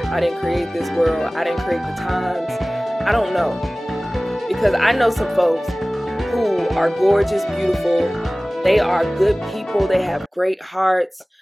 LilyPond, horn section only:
\new Staff \with { instrumentName = "Horn section" } { \time 4/4 \key b \minor \tempo 4 = 117 r2 r16 <b g' b'>16 r16 <b g' b'>8. r8 | r1 | r1 | r1 |
r2 r16 <e' fis' a'>16 r16 <e' fis' a'>8. r8 | }